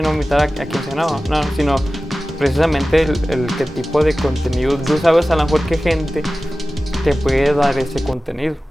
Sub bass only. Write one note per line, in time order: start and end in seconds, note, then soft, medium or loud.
0.00 0.23 C2 medium
0.22 0.37 G#1 medium
0.39 0.47 F1 loud
1.43 1.76 C2 medium
1.77 1.85 G1 loud
2.46 2.99 D2 medium
2.98 3.13 A#1 medium
3.15 3.23 G1 loud
4.18 4.52 D2 medium
4.53 4.61 F1 loud
5.22 5.75 C2 medium
5.73 5.89 G#1 medium
5.91 5.99 F1 loud
6.94 7.27 C2 loud
7.29 7.37 D#1 loud
7.98 8.13 A#1 medium